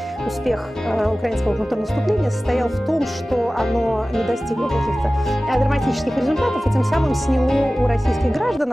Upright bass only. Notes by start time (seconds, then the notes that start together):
Already playing: F2
0.18 C2
0.47 C2
0.76 F2
1.04 F2
1.33 C2
1.61 D#2
1.89 G#2
2.17 G#2
2.45 D#2
2.73 G2
3.01 F2
3.29 F2
3.57 C2
3.85 C2
4.14 F2
4.41 D#2
4.69 C#2
4.86 C#2
4.98 C#2
5.26 G#1
5.54 G#1
5.82 D#2
5.98 D#2
6.10 D#2
6.37 F2
6.66 G#2
6.93 C#2
7.09 C#2
7.21 C#2
7.49 G#1
7.76 G#1
8.05 D#2
8.20 D#2
8.32 C2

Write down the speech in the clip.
успех э, украинского контрнаступления состоял в том, что оно не достигло каких-то драматических результатов, и тем самым сняло у российских граждан,